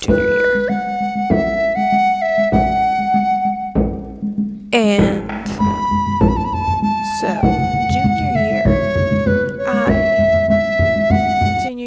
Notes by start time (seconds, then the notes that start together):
0.08 B4, taiko, taiko high
0.55 taiko high
0.69 F#5, taiko high
1.00 taiko high
1.15 taiko high
1.31 E5, taiko, taiko high
1.75 F#5, taiko high
1.92 taiko high
2.22 E5
2.38 taiko high
2.52 F#5, taiko, taiko high
2.99 taiko high
3.14 taiko high
3.45 taiko high
3.75 taiko, taiko high
4.22 taiko high
4.38 taiko high
4.84 taiko high
4.98 taiko rim, taiko, taiko high
5.29 taiko rim
5.45 taiko high
5.59 B5, taiko low-mid, taiko high
5.91 taiko low-mid, taiko high
6.06 taiko low-mid, taiko high
6.21 A5, taiko, taiko low-mid, taiko high
6.28 B5
6.37 A5, taiko low-mid
6.45 B5
6.52 A5, taiko low-mid
6.67 taiko low-mid
6.82 A5, taiko high
7.28 taiko high
7.43 F#5, taiko, taiko low-mid, taiko mid, taiko high
7.58 taiko low-mid, taiko mid
7.73 taiko low-mid, taiko mid
7.89 taiko low-mid, taiko mid, taiko high
8.04 taiko low-mid, taiko mid, taiko high
8.19 taiko low-mid, taiko mid
8.35 E5, taiko low-mid, taiko mid, taiko high
8.51 taiko high
8.65 C#5, taiko, taiko low-mid, taiko mid, taiko high
8.95 taiko low-mid, taiko mid
9.11 taiko low-mid, taiko mid, taiko high
9.26 B4, taiko low-mid, taiko mid, taiko high
9.59 C#5
9.73 taiko high
9.87 E5, taiko, taiko low-mid, taiko high
10.04 taiko high
10.18 taiko low-mid, taiko high
10.33 taiko low-mid, taiko high
10.48 E5, taiko low-mid, taiko high
10.66 taiko high
10.79 taiko low-mid
10.96 taiko high
11.10 F#5, taiko low-mid, taiko high
11.27 taiko high
11.41 taiko low-mid, taiko high
11.57 taiko high